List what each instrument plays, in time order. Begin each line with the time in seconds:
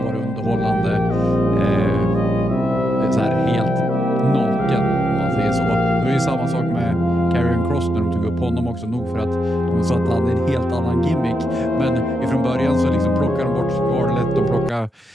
Already playing: tuba C2
0.41 tuba A#1, trombone G3, french horn A#3, flugelhorn G4, trumpet G5
0.78 trombone F3
1.11 trombone G3, french horn C4, flugelhorn F4, trumpet D#5
1.47 french horn C#4
1.80 french horn C#4, trumpet C#5
2.15 trumpet D#5
2.50 tuba C2, french horn C4, flugelhorn E4, trumpet E5
3.18 trombone E3, french horn C4, trumpet G5
3.54 trombone F3
3.88 trombone G3, french horn A#3, flugelhorn G4, trumpet E5
4.24 trombone G3
4.58 tuba C#2, trombone F3, french horn G#3, trumpet F5
4.94 french horn C#4
5.30 tuba A#1, french horn C4, flugelhorn G4
5.66 french horn A#3
6.01 tuba C2, trombone E3, french horn G3, flugelhorn G4
6.40 trombone E3
6.75 tuba F2, trombone F3, french horn G#3, flugelhorn F4, trumpet F5
8.97 tuba F2, trombone F3, flugelhorn C4, french horn G#4, trumpet C5
9.69 flugelhorn G#3
10.03 flugelhorn A#3, french horn G4
10.39 flugelhorn C4
10.74 flugelhorn A#3
10.94 french horn F4
11.10 tuba E2, trombone A#3, flugelhorn C4, french horn E4, trumpet C5
11.46 flugelhorn C#4
11.82 flugelhorn C4
12.18 flugelhorn A#3, french horn C#4
12.53 tuba F2, trombone G#3, flugelhorn G#3, french horn C4, trumpet C5
12.91 trombone G3, french horn D#4
13.27 tuba C#2, trombone F3, flugelhorn F4, french horn G#4, trumpet C#5
13.63 flugelhorn C#4
14.35 french horn G4